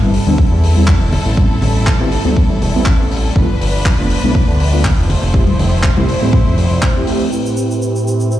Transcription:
Already playing: string section G3 C4 E4 A4
0.01 analog synth bass G1, analog polysynth G3 B3 C4 E4
0.13 open hi-hat
0.26 analog synth bass D2, analog polysynth G3 B3 C4 D4, high conga
0.38 kick
0.52 analog synth bass E2
0.63 open hi-hat
0.76 analog polysynth G3 B3 C4 E4
0.87 kick, clap
1.01 analog synth bass E1
1.12 open hi-hat, low conga
1.26 analog synth bass A1
1.37 analog polysynth G3 B3 C4 E4, kick
1.62 analog synth bass A1, open hi-hat, low conga
1.87 kick, clap
2.00 analog synth bass G1, analog polysynth G3 B3 C4 E4
2.12 open hi-hat
2.24 analog synth bass D2, analog polysynth G3 B3 C4 D4, high conga
2.37 kick
2.50 analog synth bass A1
2.61 analog synth bass E1, open hi-hat
2.74 analog synth bass A1, analog polysynth G3 B3 C4 E4
2.86 kick, clap
3.11 open hi-hat
3.35 analog synth bass G1, string section F3 D4 B4, analog polysynth A3 B3 D4 F4, kick
3.61 analog synth bass G1, open hi-hat
3.85 kick, clap
3.98 analog synth bass F1, analog polysynth A3 B3 D4 F4
4.10 open hi-hat
4.23 analog synth bass B1, analog polysynth A3 B3 D4 E4, high conga
4.35 kick
4.48 analog synth bass D2
4.60 open hi-hat
4.72 analog polysynth A3 B3 D4 F4
4.85 kick, clap
4.98 analog synth bass F1
5.09 string section A3 E4 C5, open hi-hat, low conga
5.23 analog synth bass F1
5.34 analog polysynth A3 C4 E4 G4, kick
5.47 high conga
5.59 analog synth bass F1, open hi-hat, low conga
5.83 kick, clap
5.96 analog synth bass C2, analog polysynth A3 C4 E4 G4, high conga
6.08 open hi-hat
6.21 analog synth bass A1, analog polysynth A3 C4 E4 G4, high conga
6.33 kick
6.47 analog synth bass F1
6.58 analog synth bass F1, open hi-hat
6.71 analog synth bass F1
6.82 kick, clap
6.95 analog polysynth A3 C4 E4 G4
7.07 open hi-hat
7.32 analog polysynth A2 C4 E4 G4 B4, string section A3 C4 E4 G4, shaker
7.46 shaker
7.57 shaker
7.71 shaker
7.82 shaker
7.96 shaker
8.08 shaker
8.20 shaker
8.32 shaker

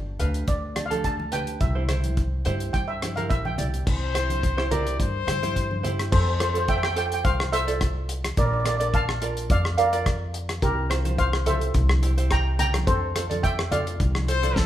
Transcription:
Already playing: upright bass G1
0.19 upright bass D2, ukulele D4 G4 B4, steel pan F5, closed hi-hat, low conga
0.34 closed hi-hat
0.48 upright bass D2, steel pan D5, kick, closed hi-hat
0.76 ukulele D4 G4 D5, cross-stick, closed hi-hat, high conga
0.86 steel pan F5
0.90 ukulele D4 G4 A4, closed hi-hat, high conga
1.04 steel pan A5, kick, closed hi-hat
1.20 high conga
1.32 ukulele D4 G4 B4, steel pan G5, closed hi-hat, low conga
1.47 closed hi-hat
1.60 upright bass C2, steel pan E5, kick, closed hi-hat, low conga
1.75 ukulele E4 G4 C5, high conga
1.89 ukulele E4 G4 C5, cross-stick, closed hi-hat, low conga
2.04 closed hi-hat, high conga
2.17 kick, closed hi-hat
2.45 upright bass G2, ukulele E4 G4 C5, closed hi-hat, low conga
2.60 closed hi-hat
2.73 upright bass G2, steel pan G5, kick, closed hi-hat
2.88 steel pan E5
3.02 ukulele E4 G4 C5, cross-stick, closed hi-hat, high conga
3.16 ukulele E4 G4 A#4, steel pan F5, closed hi-hat, high conga
3.30 upright bass A#1, steel pan E5, kick, closed hi-hat
3.45 steel pan G5, high conga
3.58 upright bass C2, ukulele E4 G4 D5, closed hi-hat, low conga
3.74 closed hi-hat
3.87 upright bass C2, trumpet C5, kick, crash
4.14 ukulele E4 G4 C5, cross-stick, closed hi-hat
4.30 closed hi-hat, high conga
4.43 kick, closed hi-hat
4.57 ukulele E4 G4 C5, cross-stick
4.71 ukulele E4 G4 A#4, trumpet D5, closed hi-hat, low conga
4.87 closed hi-hat
5.00 upright bass G2, trumpet C5, kick, closed hi-hat
5.27 upright bass G2, ukulele E4 G4 C5, cross-stick, closed hi-hat, low conga
5.42 ukulele E4 G4 C5, closed hi-hat, high conga
5.56 kick, closed hi-hat
5.71 high conga
5.83 ukulele E4 G4 C5, closed hi-hat, low conga
5.99 cross-stick, closed hi-hat
6.12 upright bass F2, steel pan A4 C5, kick, crash
6.20 steel pan C5
6.28 steel pan C5
6.34 steel pan C5
6.40 ukulele F4 A4 C5, steel pan C5, cross-stick, closed hi-hat
6.49 steel pan C5
6.54 ukulele F4 A4 C5, steel pan C5, closed hi-hat
6.68 steel pan E5 G5, kick, closed hi-hat
6.77 steel pan G5
6.83 steel pan G5, cross-stick
6.91 steel pan G5
6.96 ukulele F4 A4 C5, steel pan G5, closed hi-hat
7.06 steel pan G5
7.12 steel pan G5, closed hi-hat
7.25 upright bass C2, steel pan C5 F5, kick, closed hi-hat
7.40 cross-stick
7.52 ukulele F4 A4 C5, steel pan C5 E5, closed hi-hat
7.67 ukulele F4 A4 D5, closed hi-hat
7.81 kick, cross-stick, closed hi-hat
8.09 closed hi-hat
8.24 cross-stick, closed hi-hat
8.37 upright bass A#1, steel pan A#4 D5, kick, closed hi-hat
8.46 steel pan D5
8.53 steel pan D5
8.60 steel pan D5
8.65 ukulele F4 A#4 D5, steel pan D5, cross-stick, closed hi-hat
8.76 steel pan D5, ukulele D5
8.80 ukulele F4 A#4, steel pan D5, closed hi-hat
8.94 steel pan F5 A5, kick, closed hi-hat
9.09 cross-stick
9.22 ukulele F4 A#4 D5, closed hi-hat
9.37 closed hi-hat
9.50 upright bass F2, steel pan D5 F5, kick, closed hi-hat
9.65 cross-stick
9.77 ukulele F4 A#4 F5, steel pan A#4 D5, closed hi-hat
9.93 ukulele F4 A#4 D5, closed hi-hat
10.06 kick, cross-stick, closed hi-hat
10.34 closed hi-hat
10.49 cross-stick, closed hi-hat
10.62 upright bass C2, steel pan G4 A#4, kick, closed hi-hat
10.90 ukulele F4 G4 C5, cross-stick, closed hi-hat
11.05 ukulele F4 G4 C5, closed hi-hat, high conga
11.18 steel pan C5 F5, kick, closed hi-hat
11.33 cross-stick
11.46 ukulele F4 G4 A4, steel pan C5 E5, closed hi-hat, high conga, low conga
11.61 closed hi-hat
11.74 upright bass C2, kick, closed hi-hat
11.89 cross-stick, high conga
12.02 ukulele E4 G4 C5, closed hi-hat
12.17 ukulele E4 G4 C5, closed hi-hat
12.31 steel pan G5 A#5, kick, cross-stick, closed hi-hat
12.59 steel pan G5 A#5, closed hi-hat, low conga
12.74 cross-stick, closed hi-hat, high conga
12.87 upright bass F2, steel pan A4 C5, kick, closed hi-hat
13.15 ukulele F4 A4 C5, cross-stick, closed hi-hat
13.30 ukulele F4 A4 D5, closed hi-hat, high conga
13.43 steel pan E5 G5, kick, closed hi-hat
13.59 cross-stick
13.71 ukulele F4 A4 D5, steel pan D5 F5, closed hi-hat, high conga, low conga
13.87 closed hi-hat
14.00 upright bass C2, kick, closed hi-hat
14.15 cross-stick, high conga
14.28 ukulele F4 A4 C5, trumpet C5, closed hi-hat
14.43 ukulele F4 A4 D5, closed hi-hat, high conga
14.56 upright bass D2, trumpet A4, kick, snare, high conga

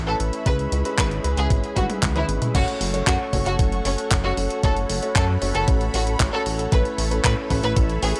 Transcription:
Already playing: analog synth bass A1, analog synth pad A4 C#5 E5 B5
0.07 grand piano A3 C#4 E4 B4, violin section A4
0.20 analog synth bass A1, closed hi-hat
0.33 closed hi-hat
0.46 analog synth bass C#2, grand piano G#3 C#4 E4 B4, analog synth pad G#4, violin section B4, kick, closed hi-hat
0.59 closed hi-hat
0.72 analog synth bass C#2, closed hi-hat
0.85 grand piano G#3 C#4 E4 B4, closed hi-hat
0.98 analog synth bass G#1, violin section B4, kick, clap, closed hi-hat
1.11 closed hi-hat
1.24 analog synth bass C#2, grand piano G#3 C#4 E4 B4, closed hi-hat
1.37 analog synth bass C#2, violin section G#4, closed hi-hat
1.50 analog synth bass G#1, kick, closed hi-hat
1.64 closed hi-hat
1.76 analog synth bass G#1, grand piano G#3 C#4 E4 B4, violin section F#4, kick, closed hi-hat, high tom
1.90 closed hi-hat, high tom
2.03 analog synth bass C#2, kick, clap, closed hi-hat, mid tom
2.16 grand piano G#3 C#4 E4 B4, violin section E4, closed hi-hat, mid tom
2.29 analog synth bass G#1, closed hi-hat
2.42 closed hi-hat, mid tom
2.55 analog synth bass F#1, grand piano A3 C#4 F#4 C#5, violin section F#4, analog synth pad A4 C#5 F#5 C#6, kick, closed hi-hat, crash
2.68 closed hi-hat
2.81 analog synth bass F#1, open hi-hat
2.94 grand piano A3 C#4 F#4 C#5, closed hi-hat
3.07 analog synth bass F#2, violin section F#4, kick, clap, closed hi-hat
3.33 analog synth bass F#1, grand piano A3 C#4 F#4 C#5, kick, open hi-hat
3.46 analog synth bass F#1, violin section F#4, closed hi-hat
3.59 analog synth bass F#1, kick, closed hi-hat
3.72 closed hi-hat
3.85 analog synth bass F#1, grand piano A3 C#4 F#4 C#5, violin section C#4, open hi-hat
3.98 closed hi-hat
4.11 analog synth bass F#1, kick, clap, closed hi-hat
4.24 grand piano A3 C#4 F#4 C#5, violin section F#4
4.37 analog synth bass F#1, open hi-hat
4.50 closed hi-hat
4.63 analog synth bass F#1, grand piano A3 C#4 F#4 C#5, violin section A4, analog synth pad B5, kick, closed hi-hat
4.77 closed hi-hat
4.90 analog synth bass F#1, open hi-hat
5.03 grand piano A3 C#4 F#4 C#5, closed hi-hat
5.16 analog synth bass F#2, violin section A4, kick, clap, closed hi-hat
5.42 analog synth bass F#1, grand piano A3 C#4 F#4 C#5, open hi-hat
5.55 analog synth bass F#1, violin section A4, closed hi-hat
5.68 analog synth bass A1, kick, closed hi-hat
5.81 closed hi-hat
5.94 analog synth bass A1, grand piano A3 C#4 F#4 C#5, violin section F#4, open hi-hat
6.07 closed hi-hat
6.20 analog synth bass A1, kick, clap, closed hi-hat
6.33 grand piano A3 C#4 F#4 C#5, violin section A4
6.46 analog synth bass A1, open hi-hat
6.59 closed hi-hat
6.72 analog synth bass A1, grand piano A3 C#4 E4 B4, violin section B4, analog synth pad E5 B5, kick, closed hi-hat
6.85 closed hi-hat
6.98 analog synth bass A1, open hi-hat
7.11 grand piano A3 C#4 E4 B4, closed hi-hat
7.24 analog synth bass A2, violin section B4, kick, clap, closed hi-hat
7.50 analog synth bass A1, grand piano A3 C#4 E4 B4, kick, open hi-hat
7.63 analog synth bass A1, violin section B4, closed hi-hat
7.77 analog synth bass A1, kick, closed hi-hat
7.90 closed hi-hat
8.03 analog synth bass A1, grand piano A3 C#4 E4 B4, violin section G#4, open hi-hat
8.16 closed hi-hat

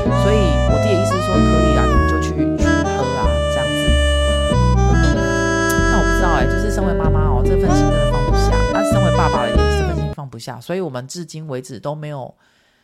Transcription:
0.05 upright bass B1, steel-string acoustic guitar E2 G#3 B3 G#4
0.09 harmonica D5
0.68 upright bass G#1, steel-string acoustic guitar G#2, harmonica E5
1.11 harmonica D#5
1.33 upright bass B1, steel-string acoustic guitar B2 A3 D#4 F#4
1.94 upright bass D#2, steel-string acoustic guitar D#3, harmonica C#5
2.38 steel-string acoustic guitar D#4
2.58 steel-string acoustic guitar E2 G#3 D4, upright bass E2, harmonica E4
2.84 harmonica G4
3.02 harmonica B4
3.22 upright bass D2, steel-string acoustic guitar E3
3.27 harmonica D5
3.65 steel-string acoustic guitar D4
3.87 upright bass C#2, steel-string acoustic guitar B2
4.28 steel-string acoustic guitar G#3
4.50 upright bass B1, steel-string acoustic guitar E3, harmonica B4
4.75 harmonica G4
4.90 steel-string acoustic guitar B3, harmonica E4
5.03 steel-string acoustic guitar D4
5.13 upright bass A1, steel-string acoustic guitar A2 G3 C#4, harmonica E4
5.78 upright bass F#1, steel-string acoustic guitar E3
6.19 steel-string acoustic guitar C#4
6.41 upright bass G1, steel-string acoustic guitar E2
6.81 steel-string acoustic guitar G3
7.04 upright bass F#1, steel-string acoustic guitar E3
7.45 steel-string acoustic guitar G4
7.65 upright bass E1, steel-string acoustic guitar E2 G#3 D4, harmonica G4
7.90 harmonica D5
8.11 harmonica B4
8.28 upright bass G#1, steel-string acoustic guitar E3, harmonica G4
8.51 harmonica B4
8.68 steel-string acoustic guitar D4, muted upright bass stroke
8.74 harmonica E5
8.91 upright bass B1, steel-string acoustic guitar B2, harmonica D5
9.16 harmonica B4
9.33 steel-string acoustic guitar G#3, harmonica D5, muted upright bass stroke
9.54 upright bass D2, steel-string acoustic guitar E3, harmonica G#4
9.97 steel-string acoustic guitar G#4

